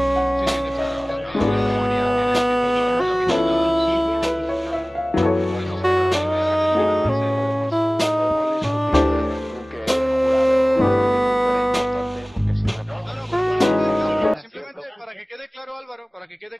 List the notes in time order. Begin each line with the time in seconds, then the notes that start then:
Already playing: B1 D#3 G#3 C#4 F#4 B4
0.16 F#5
0.46 E5, brush sweep, snare, hi-hat pedal
0.78 D#5
1.09 C#5
1.35 G#3 A3 B3
1.40 G#1 D4 F#4, brush sweep, snare
1.45 B3 G#4
2.34 brush sweep, snare, hi-hat pedal
3.00 F#4
3.27 C#2 F3 B3 C#4 E4 A4, brush sweep, snare
3.31 E4
4.22 B4, brush sweep, snare, hi-hat pedal
4.49 C#5
4.73 E5
4.95 F5
5.14 F#2 F#3 B3, brush sweep, snare
5.20 E3 A4
5.25 C#5
5.84 F#4
6.11 D#4, brush sweep, snare, hi-hat pedal
6.75 A3 F#4 G#4
7.04 A2, brush sweep
7.09 C#4
7.72 E4
7.99 D#4, brush sweep, snare, hi-hat pedal
8.30 C#3
8.62 A2 D4, snare
8.92 D2 E3 A3 D4 G4 C5, brush sweep, snare
9.87 C4, brush sweep, snare, hi-hat pedal
10.75 G1 E3 A3
10.80 B3 D4 G4, brush sweep
10.87 B4
11.74 brush sweep, snare, hi-hat pedal
12.36 G#1
12.65 A1, brush sweep, snare
13.32 F#4
13.60 E3 G#3 C#4 D#4 F#4 B4, brush sweep, snare, hi-hat pedal
14.21 A3 G#4 C#5 D#5, muted upright bass stroke